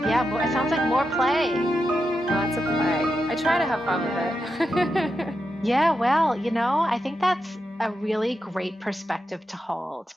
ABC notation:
X:1
M:12/8
L:1/16
Q:3/8=48
K:Eb
V:1 name="Grand piano"
[gg']2 [=a=a']2 [gg']2 [ff']4 [ee']2 [gg']2 [ff']2 [ee']2 [gg']2 [ff']4 | [ee']16- [ee']6 z2 |]
V:2 name="Grand piano"
C,,2 [E,B,CG]6 [E,B,CG]4 B,,,2 [E,B,CA]6 [E,B,CA]4 | [E,,F,B,DG]24 |]
V:3 name="Cello"
E6 F6 E6 B,6 | G,16- G,4- G, z3 |]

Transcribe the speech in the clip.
Yeah, more, it sounds like more play. Lots of play. I try to have fun yeah. with it. yeah, well, you know, I think that's a really great perspective to hold